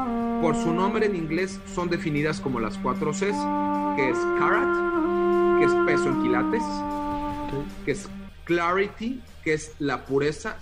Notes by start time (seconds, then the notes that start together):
Already playing: G3
0.07 A#3
3.30 D4
4.10 F4
4.91 F4
4.98 D#4
5.05 F4
6.13 D#4
6.52 D4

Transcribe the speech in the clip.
Por su nombre en inglés son definidas como las cuatro Cs, que es carat, que es peso en quilates, Ok. que es clarity, que es la pureza.